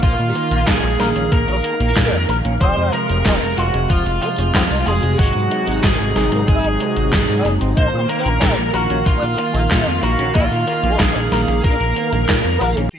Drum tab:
HH |x-xxx-oxxxxxx-ox|x-xxx-oxxxxxx-ox|x-xxx-oxxxxxxxox|x-xxx-oxxxxxx-ox|
TB |xxxxxxxxxxxxxxxx|xxxxxxxxxxxxxxxx|xxxxxxxxxxxxxxxx|xxxxxxxxxxxxxxxx|
CP |----x-------x---|----x-------x---|----x-------x---|----x-------x---|
SD |----o-o-----o---|----o-------o---|----o-o-----o---|----o-------o---|
BD |o---o---o---o---|o---o---o---o---|o---o---o---o---|o---o---o---o---|

HH |x-xxx-oxxxxxx-ox|
TB |xxxxxxxxxxxxxxxx|
CP |----x-------x---|
SD |----o-o-----o---|
BD |o---o---o---o---|